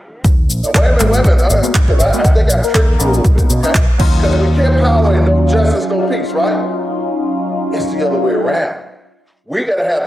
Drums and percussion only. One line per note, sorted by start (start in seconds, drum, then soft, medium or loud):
0.24 kick loud
0.24 cabasa soft
0.50 cabasa medium
0.64 cabasa soft
0.74 kick loud
0.74 clap loud
0.74 cabasa soft
1.00 clap medium
1.00 cabasa medium
1.13 cabasa soft
1.24 kick loud
1.24 cabasa soft
1.38 cabasa soft
1.50 cabasa medium
1.63 cabasa soft
1.74 kick loud
1.74 clap loud
1.74 cabasa soft
1.88 kick medium
2.00 cabasa medium
2.13 cabasa soft
2.25 kick loud
2.25 cabasa soft
2.50 cabasa medium
2.63 tambourine medium
2.63 cabasa soft
2.75 kick loud
2.75 clap loud
2.75 cabasa soft
3.00 cabasa medium
3.13 tambourine medium
3.13 cabasa soft
3.24 kick loud
3.24 cabasa soft
3.38 kick medium
3.38 cabasa soft
3.49 tambourine medium
3.49 cabasa medium
3.63 tambourine soft
3.63 cabasa soft
3.74 kick loud
3.74 clap loud
3.74 cabasa soft
4.00 kick loud
4.00 crash medium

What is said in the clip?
Now, wait a minute, wait a minute, because uh, I, I, think I tricked you a little bit, okay? Because we kept hollering, no justice, no peace, right? It's the other way around. We got to have